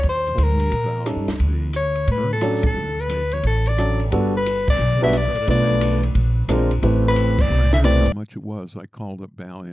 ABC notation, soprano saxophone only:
X:1
M:4/4
L:1/8
Q:"Swing" 1/4=177
K:D
V:1 name="Soprano saxophone"
=c2 _B4 z2 | z2 c2 B A2 A- | A B2 c A d2 z | [K:G] z B2 d2 e d2 |
d3 z4 z | z B2 d2 e d2 |]